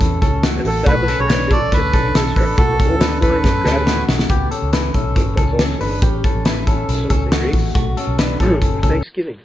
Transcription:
Already playing: clean electric guitar C#4 A4
0.00 fingered electric bass E2, kick, closed hi-hat
0.22 fingered electric bass C#2, clean electric guitar C#4 A4, kick, closed hi-hat
0.43 clean electric guitar A3 F#4, snare, closed hi-hat
0.65 fingered electric bass A1, melodica A4, open hi-hat
0.86 fingered electric bass B1, clean electric guitar A3 F#4, melodica B4, kick, closed hi-hat
1.08 clean electric guitar C#4 A4, closed hi-hat
1.19 fingered electric bass B1, melodica C#5
1.30 clean electric guitar D4 B4, snare, closed hi-hat
1.51 clean electric guitar C#4 A4, melodica D5, kick, closed hi-hat
1.72 fingered electric bass D2, melodica B4, kick, closed hi-hat
1.93 fingered electric bass B1, clean electric guitar C#4 A4, kick, closed hi-hat
2.15 fingered electric bass B1, melodica A4, snare, closed hi-hat
2.36 fingered electric bass A1, clean electric guitar D4 B4, kick, open hi-hat
2.58 fingered electric bass B1, clean electric guitar A3 F#4, melodica A4, kick, closed hi-hat
2.79 clean electric guitar C#4 A4, kick, closed hi-hat
2.90 fingered electric bass D2
3.01 clean electric guitar D4 B4, snare, closed hi-hat
3.22 clean electric guitar C#4 A4, melodica B4, kick, closed hi-hat
3.44 fingered electric bass F#2, kick, snare
3.65 fingered electric bass D2, clean electric guitar C#4 A4, snare
3.87 clean electric guitar A3 F#4, snare
4.08 fingered electric bass B1, snare
4.19 snare
4.29 fingered electric bass C#2, clean electric guitar B3 G4, kick, closed hi-hat
4.51 clean electric guitar C#4 A4, closed hi-hat
4.62 fingered electric bass C#2
4.73 clean electric guitar E4 B4, snare, closed hi-hat
4.94 fingered electric bass B1, clean electric guitar C#4 A4, kick, closed hi-hat
5.16 fingered electric bass G1, kick, closed hi-hat
5.37 fingered electric bass C#2, clean electric guitar C#4 A4, kick, closed hi-hat
5.59 snare, closed hi-hat
5.81 fingered electric bass G1, clean electric guitar D4 B4, open hi-hat
6.02 fingered electric bass A1, clean electric guitar C#4 G4, kick, closed hi-hat
6.24 clean electric guitar C#4 A4, kick, closed hi-hat
6.35 fingered electric bass A1
6.45 clean electric guitar E4 B4, snare, closed hi-hat
6.67 clean electric guitar C#4 A4, kick, closed hi-hat
6.89 fingered electric bass B1, closed hi-hat
7.10 fingered electric bass C#2, clean electric guitar C#4 A4, kick, closed hi-hat
7.32 clean electric guitar A3 F#4, snare, closed hi-hat
7.53 fingered electric bass A1, kick, open hi-hat
7.75 fingered electric bass B1, clean electric guitar A3 F#4, kick, closed hi-hat
7.97 clean electric guitar C#4 A4, closed hi-hat
8.07 fingered electric bass B1
8.19 clean electric guitar D4 B4, snare, closed hi-hat
8.40 fingered electric bass A1, clean electric guitar C#4 A4, kick, closed hi-hat
8.62 fingered electric bass F#1, kick, closed hi-hat
8.83 fingered electric bass C#2, clean electric guitar C#4 A4, kick, closed hi-hat

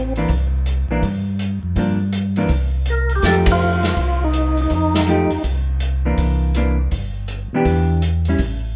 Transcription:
Already playing: tonewheel organ A1 C4
0.16 hollow-body jazz guitar E3 A#3 D4, open hi-hat
0.29 tonewheel organ C2, kick, open hi-hat
0.66 closed hi-hat
0.89 tonewheel organ A#1, hollow-body jazz guitar E3 A#3 D4
1.02 tonewheel organ G2, kick, open hi-hat
1.39 closed hi-hat
1.63 tonewheel organ F2
1.76 tonewheel organ G2, hollow-body jazz guitar F3 A#3 D4, kick, open hi-hat
2.13 closed hi-hat
2.36 hollow-body jazz guitar E3 A#3 D4, open hi-hat
2.49 tonewheel organ C2, kick, open hi-hat
2.86 closed hi-hat
2.90 tonewheel organ A#4
3.09 open hi-hat
3.15 tonewheel organ G4
3.22 tonewheel organ F2 A4, hollow-body jazz guitar F3 A3 D#4 G4, kick, snare, open hi-hat
3.46 kick, ride
3.52 tonewheel organ F4
3.83 snare, open hi-hat
3.87 tonewheel organ F4
3.97 tonewheel organ C2, kick, open hi-hat
4.24 tonewheel organ D#4
4.33 closed hi-hat
4.57 open hi-hat
4.62 tonewheel organ D#4
4.70 tonewheel organ F2, kick, open hi-hat
4.75 tonewheel organ D#4
4.95 snare
5.07 hollow-body jazz guitar F3 A3 D#4 G4, closed hi-hat
5.30 tonewheel organ F2, open hi-hat
5.44 tonewheel organ C2, kick, open hi-hat
5.80 closed hi-hat
6.05 hollow-body jazz guitar E3 A#3 D4
6.18 tonewheel organ C2, kick, open hi-hat
6.55 hollow-body jazz guitar E3 A#3 D4, closed hi-hat
6.91 tonewheel organ G1, kick, open hi-hat
7.28 closed hi-hat
7.53 tonewheel organ B2, hollow-body jazz guitar E3 B3 D4 G4
7.65 tonewheel organ E2, kick, open hi-hat
8.02 closed hi-hat
8.25 hollow-body jazz guitar G3 C#4, open hi-hat
8.30 hollow-body jazz guitar E4
8.38 tonewheel organ A1, kick, open hi-hat

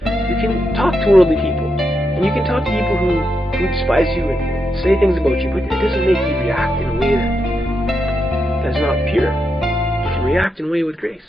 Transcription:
Already playing: clean electric guitar A3 D4
0.05 analog synth bass G1, clean electric guitar A#3, electric slide guitar F5
0.49 clean electric guitar F4
0.67 analog synth bass G1, electric slide guitar E5
0.92 clean electric guitar C4, electric slide guitar E5
1.35 analog synth bass D2, clean electric guitar F4
1.79 clean electric guitar C4, electric slide guitar D5
2.22 analog synth bass D2, clean electric guitar A4
2.66 analog synth bass A1, clean electric guitar F4, electric slide guitar C5
3.09 analog synth bass G1, clean electric guitar A4
3.53 analog synth bass F1, clean electric guitar C4, electric slide guitar C5
3.96 clean electric guitar E4
4.18 analog synth bass F1
4.39 clean electric guitar C4
4.83 analog synth bass C2, clean electric guitar E4
5.27 clean electric guitar C4
5.70 analog synth bass C2, clean electric guitar A4, electric slide guitar A#4
5.93 electric slide guitar C5
6.14 clean electric guitar E4, electric slide guitar D5
6.57 analog synth bass F1, clean electric guitar A4
6.79 electric slide guitar C5
7.00 analog synth bass G1, clean electric guitar A#3, electric slide guitar F5
7.44 clean electric guitar F4
7.65 analog synth bass G1
7.88 clean electric guitar C4, electric slide guitar E5
8.31 analog synth bass D2, clean electric guitar F4
8.75 clean electric guitar C4, electric slide guitar D5
9.18 analog synth bass D2, clean electric guitar A4
9.61 analog synth bass A1, clean electric guitar F4, electric slide guitar F5
10.05 analog synth bass F1, clean electric guitar A4

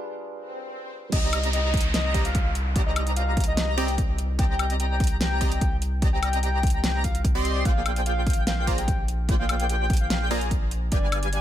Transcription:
Already playing: tine electric piano G3 D4 F4 G#4 B4 F5
0.31 swell
1.12 sub bass C2, supersaw synth C4 G4 D5 D#5 A#5, soft synth lead D#5, digital synth lead A#5, kick, closed hi-hat, crash, downlifter
1.33 closed hi-hat, high woodblock
1.43 closed hi-hat
1.53 soft synth lead D#5, closed hi-hat
1.74 kick, closed hi-hat
1.77 closed hi-hat
1.81 closed hi-hat
1.94 soft synth lead D#5, snare, closed hi-hat
2.14 supersaw synth C4 G4 D5 D#5 A#5, digital synth lead A#5, kick, closed hi-hat
2.25 soft synth lead F5, closed hi-hat
2.35 kick, closed hi-hat
2.55 closed hi-hat
2.76 supersaw synth C4 G4 D5 D#5 A#5, digital synth lead A#5, kick, closed hi-hat
2.86 soft synth lead D#5
2.96 closed hi-hat, high woodblock
3.07 closed hi-hat
3.16 soft synth lead F5, closed hi-hat
3.37 kick, closed hi-hat
3.40 closed hi-hat
3.44 soft synth lead D#5, closed hi-hat
3.57 snare, closed hi-hat
3.78 supersaw synth C4 G4 D5 D#5 A#5, soft synth lead G5, digital synth lead A#5, closed hi-hat
3.88 closed hi-hat
3.98 kick, closed hi-hat
4.18 closed hi-hat
4.39 supersaw synth C4 G4 D5 D#5 A#5, soft synth lead G5, digital synth lead A#5, kick, closed hi-hat
4.59 closed hi-hat, high woodblock
4.70 closed hi-hat
4.80 soft synth lead G5, closed hi-hat
5.00 kick, closed hi-hat
5.04 closed hi-hat
5.07 closed hi-hat
5.21 soft synth lead G5, snare, closed hi-hat
5.41 supersaw synth C4 G4 D5 D#5 A#5, digital synth lead A#5, kick, closed hi-hat
5.51 soft synth lead G5, closed hi-hat
5.61 kick, closed hi-hat
5.82 closed hi-hat
6.02 supersaw synth C4 G4 D5 D#5 A#5, digital synth lead A#5, kick, closed hi-hat
6.13 soft synth lead G5
6.23 closed hi-hat, high woodblock
6.33 closed hi-hat
6.43 soft synth lead G5, closed hi-hat
6.63 kick, closed hi-hat
6.67 closed hi-hat
6.70 soft synth lead G5, closed hi-hat
6.84 snare, closed hi-hat
7.04 soft synth lead F5, kick, closed hi-hat
7.15 closed hi-hat
7.25 kick, closed hi-hat
7.35 supersaw synth C4 G4 D5 D#5 C6, digital synth lead C6
7.45 closed hi-hat
7.65 sub bass A#1, supersaw synth A#3 F4 G#4 C5 D5 G5, soft synth lead F5, digital synth lead G5, kick, closed hi-hat
7.86 closed hi-hat, high woodblock
7.96 closed hi-hat
8.06 soft synth lead F5, closed hi-hat
8.27 kick, closed hi-hat
8.30 closed hi-hat
8.33 closed hi-hat
8.47 soft synth lead F5, snare, closed hi-hat
8.67 supersaw synth A#3 F4 G#4 C5 D5 A#5, digital synth lead A#5, kick, closed hi-hat
8.78 soft synth lead G5, closed hi-hat
8.88 kick, closed hi-hat
9.08 closed hi-hat
9.29 supersaw synth A#3 F4 G#4 C5 D5 G5, digital synth lead G5, kick, closed hi-hat
9.39 soft synth lead F5
9.49 closed hi-hat, high woodblock
9.60 closed hi-hat
9.69 soft synth lead G5, closed hi-hat
9.90 kick, closed hi-hat
9.93 closed hi-hat
9.97 closed hi-hat
10.01 soft synth lead F5
10.10 snare, closed hi-hat
10.31 supersaw synth A#3 F4 G#4 C5 D5 A#5, soft synth lead G#5, digital synth lead A#5, closed hi-hat
10.41 closed hi-hat
10.51 kick, closed hi-hat
10.71 closed hi-hat
10.92 sub bass G1, supersaw synth G3 G4 B4 F5 G#5, soft synth lead D5, digital synth lead G#5, kick, closed hi-hat
11.12 closed hi-hat, high woodblock
11.23 closed hi-hat
11.33 soft synth lead D5, closed hi-hat

